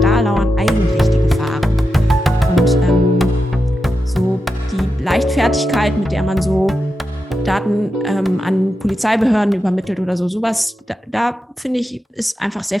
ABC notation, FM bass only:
X:1
M:4/4
L:1/16
Q:1/4=95
K:Bdor
V:1 name="FM bass" clef=bass
A,,,2 A,,,2 A,,,2 A,,,3 z A,,,2 A,,,2 A,,,2 | B,,,4 B,,,2 B,,,2 B,,,2 B,,2 B,,,2 C,,2 | D,,4 D,,2 D,,2 D,,2 D,2 D,,2 B,,,2 | z16 |
z16 |]